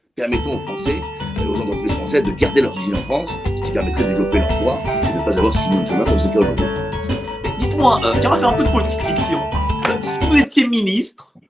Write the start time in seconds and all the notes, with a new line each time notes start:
0.32 D2 B3 A4, kick, closed hi-hat, high conga, low agogo, shekere
0.51 closed hi-hat, low conga
0.67 G4, closed hi-hat, low agogo
0.79 high conga
0.86 D2 A4, snare, closed hi-hat, low conga, shekere
1.02 closed hi-hat, low agogo, shekere
1.20 B4, closed hi-hat, high conga, low conga, low agogo
1.36 D2 A3 A4, kick, closed hi-hat, shekere
1.54 A3, closed hi-hat, low conga, low agogo
1.65 low conga
1.72 A1 C#4 G4, closed hi-hat
1.82 low conga
1.89 D2 D4 A4, snare, closed hi-hat, low conga, low agogo, shekere
2.07 closed hi-hat, high conga
2.25 A1, muted clean electric guitar stroke, closed hi-hat, low conga, low agogo
2.33 low conga
2.41 A1 C#4 A4, kick, closed hi-hat, high conga, low agogo, shekere
2.59 closed hi-hat, low conga
2.76 C#5, closed hi-hat, low agogo
2.88 high conga
2.94 A1 B4, snare, closed hi-hat, low conga, shekere
3.10 closed hi-hat, low agogo
3.27 A4, closed hi-hat, high conga, low conga, low agogo
3.44 G1 B3 G4, kick, closed hi-hat, shekere
3.62 B3, closed hi-hat, low conga, low agogo
3.73 high conga, low conga
3.80 D2 C#4 F#4, closed hi-hat
3.90 low conga
3.97 G1 D4 G4 B4 D5, snare, closed hi-hat, low conga, low agogo, shekere
4.16 closed hi-hat, high conga
4.32 D2 A4 E5, closed hi-hat, low conga, low agogo
4.43 low conga
4.49 D2 B3 A4, kick, crash, high conga, low agogo, shekere
4.61 shekere
4.68 closed hi-hat, low conga
4.78 low conga
4.84 A1 G4 E5 G5, closed hi-hat, low agogo
4.94 high conga, shekere
5.02 D2 A4 E5 A5, snare, closed hi-hat, low conga, shekere
5.19 closed hi-hat, low agogo
5.37 D2 B4 G5 B5, closed hi-hat, high conga, low conga, low agogo
5.54 D3 A3 A4 E5 A5, kick, closed hi-hat, shekere
5.65 shekere
5.71 A3, closed hi-hat, low conga, low agogo, shekere
5.81 high conga
5.89 C#4 G4 D5 F#5, closed hi-hat, low conga, shekere
5.98 low conga, shekere
6.06 D2 D4 A4 E5, snare, closed hi-hat, low conga, low agogo, shekere
6.16 low conga
6.24 closed hi-hat, high conga, shekere
6.41 B1 B4 D5, closed hi-hat, low conga, low agogo
6.58 A1 C#4 A4, kick, closed hi-hat, high conga, low agogo, shekere
6.62 C#5
6.75 closed hi-hat, low conga
6.85 low conga
6.92 E2 C#5, closed hi-hat, low agogo
7.03 high conga, shekere
7.09 A1 B4, snare, closed hi-hat, low conga, shekere
7.27 closed hi-hat, low agogo
7.44 A1 A4, closed hi-hat, low conga, low agogo
7.62 G1 B3 G4, kick, closed hi-hat, shekere
7.70 shekere
7.78 B3, closed hi-hat, low conga, low agogo
7.90 high conga
7.97 C#4 F#4, closed hi-hat, low conga, shekere
8.07 low conga
8.13 G1 D4 G4 B4 D5, snare, closed hi-hat, low agogo, shekere
8.17 low conga
8.26 low conga
8.31 closed hi-hat, high conga, shekere
8.47 A1 A4 E5, closed hi-hat, low conga, low agogo
8.65 D2 B3 A4, kick, closed hi-hat, high conga, low agogo, shekere
8.75 shekere
8.84 closed hi-hat, low conga
8.93 low conga
9.00 A1 G4, closed hi-hat, low conga, low agogo
9.04 E5 G5
9.09 high conga, shekere
9.17 D2 A4 E5, snare, closed hi-hat, low conga, shekere
9.22 A5
9.35 closed hi-hat, low agogo
9.52 D2 B4 G5 B5, closed hi-hat, high conga, low conga, low agogo
9.69 D3 A3 A4, kick, closed hi-hat, shekere
9.79 shekere
9.87 A3 F#5 A5, closed hi-hat, low conga, low agogo, shekere
9.96 high conga
10.03 C#4 G4 F#5 A5, closed hi-hat, low conga, shekere
10.13 low conga, shekere
10.21 D2 D4 A4, snare, closed hi-hat, low conga, low agogo, shekere
10.33 low conga
10.39 D5, closed hi-hat, shekere